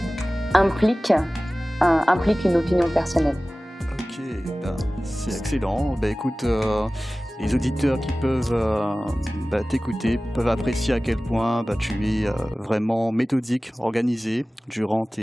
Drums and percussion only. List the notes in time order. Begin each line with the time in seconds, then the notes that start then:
0.03 low conga, cabasa
0.18 finger snap, cabasa
0.51 kick, high conga, cabasa
0.69 cabasa
0.84 cabasa
1.17 kick, cabasa
1.35 finger snap, high conga, cabasa
1.50 cabasa
1.83 cabasa
2.01 cabasa
2.16 kick, cabasa
2.34 high conga
2.49 cabasa
2.67 kick, low conga, cabasa
2.82 finger snap, cabasa
3.15 kick, high conga, cabasa
3.33 cabasa
3.48 cabasa
3.80 kick, cabasa
3.99 finger snap, high conga, cabasa
4.14 cabasa
4.32 kick
4.46 cabasa
4.65 low conga, cabasa
4.79 kick, cabasa
4.98 high conga
5.13 cabasa
5.31 low conga, cabasa
5.45 finger snap, cabasa
5.78 kick, high conga, cabasa
5.96 cabasa
6.11 cabasa
6.44 kick, cabasa
6.62 finger snap, high conga, cabasa
6.77 cabasa
7.10 cabasa
7.29 cabasa
7.43 kick, cabasa
7.62 high conga
7.76 cabasa
7.95 low conga, cabasa
8.09 finger snap, cabasa
8.42 kick, high conga, cabasa
8.61 cabasa
8.75 cabasa
9.08 kick, cabasa
9.27 finger snap, high conga, cabasa
9.41 cabasa
9.74 cabasa
9.92 low conga, cabasa
10.07 kick, cabasa
10.25 high conga
10.40 cabasa
10.58 low conga, cabasa
10.73 finger snap, cabasa
11.06 kick, high conga, cabasa
11.25 cabasa
11.39 cabasa
11.71 kick, cabasa
11.90 finger snap, high conga, cabasa
12.05 cabasa
12.38 cabasa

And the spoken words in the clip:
implique, implique une opinion personnelle. Ok, ben, c'est excellent. Ben, écoute, euh, les auditeurs qui peuvent euh, ben, t'écouter peuvent apprécier à quel point ben, tu es vraiment méthodique, organisé durant tes,